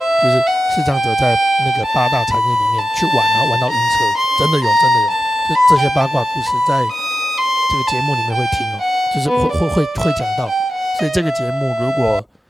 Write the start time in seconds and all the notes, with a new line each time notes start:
0.00 E5
0.47 F#5
0.94 G5
1.85 A5
2.31 B5
2.78 A5
3.70 A#5
4.17 C6
4.64 A#5
5.10 A5
5.55 B5
5.78 G5
6.01 A5
6.46 B5
6.92 D#6
7.38 C6
7.87 A5
8.32 G5
8.81 F#5
9.28 B3
9.51 D5
9.99 E5
10.22 F#5
10.49 G5
10.71 F#5
10.99 D#5
11.24 E5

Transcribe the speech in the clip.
就是视障者在那个八大产业里面去玩，然后玩到晕车，真的有，真的有，这这些八卦故事在这个节目里面会听哦，就是会会会会讲到，所以这个节目如果